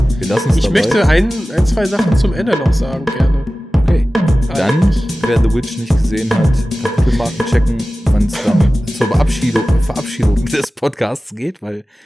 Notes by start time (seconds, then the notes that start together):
0.10 high conga, shaker
0.23 open hi-hat, high conga, shaker
0.37 cross-stick, shaker
0.50 kick, low conga, shaker
0.64 high conga, shaker
0.77 open hi-hat, low conga, shaker
0.91 cross-stick, high conga, shaker
1.04 kick, low conga, shaker
1.18 shaker
1.31 open hi-hat, high conga, shaker
1.45 shaker
1.58 kick, low conga, shaker
1.72 high conga, shaker
1.85 open hi-hat, shaker
1.99 cross-stick, mid tom, high conga, shaker
2.12 kick
2.26 high conga
2.39 high conga
2.53 cross-stick
2.66 kick, low conga
2.80 high conga
2.93 low conga
3.07 cross-stick, high conga
3.20 kick, low conga
3.47 high conga
3.74 kick, low conga
3.88 kick, high conga
4.15 cross-stick, mid tom, high conga
4.28 kick, shaker
4.42 high conga, shaker
4.55 open hi-hat, high conga, shaker
4.69 cross-stick, shaker
4.82 kick, low conga, shaker
4.96 high conga, shaker
5.09 open hi-hat, low conga, shaker
5.23 cross-stick, high conga, shaker
5.36 kick, low conga, shaker
5.50 shaker
5.63 open hi-hat, high conga, shaker
5.77 shaker
5.90 kick, low conga, shaker
6.04 high conga, shaker
6.17 open hi-hat, shaker
6.31 cross-stick, mid tom, high conga, shaker
6.44 kick, shaker
6.58 high conga, shaker
6.71 open hi-hat, high conga, shaker
6.85 cross-stick, shaker
6.98 kick, low conga, shaker
7.13 high conga, shaker
7.25 open hi-hat, low conga, shaker
7.40 cross-stick, high conga, shaker
7.52 kick, low conga, shaker
7.66 shaker
7.80 open hi-hat, high conga, shaker
7.93 shaker
8.06 kick, low conga, shaker
8.20 high conga, shaker
8.33 open hi-hat, shaker
8.47 mid tom, high conga, shaker
8.60 kick, shaker
8.74 high conga, shaker
8.88 open hi-hat, high conga, shaker
9.01 cross-stick, shaker
9.14 kick, low conga, shaker
9.29 high conga, shaker
9.41 open hi-hat, low conga, shaker
9.55 cross-stick, high conga, shaker
9.68 kick, low conga, shaker
9.83 shaker
9.96 open hi-hat, high conga, shaker
10.10 shaker
10.23 kick, low conga, shaker
10.37 high conga, shaker
10.50 open hi-hat, shaker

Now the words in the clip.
wir lassen es Ich möchte ein, ein, zwei Sachen zum Ende noch sagen, gerne. Okay. Eigentlich. Dann, wer The Witch nicht gesehen hat, Kapitelmarken checken, wann es dann zur Verabschiedung, Verabschiedung des Podcasts geht, weil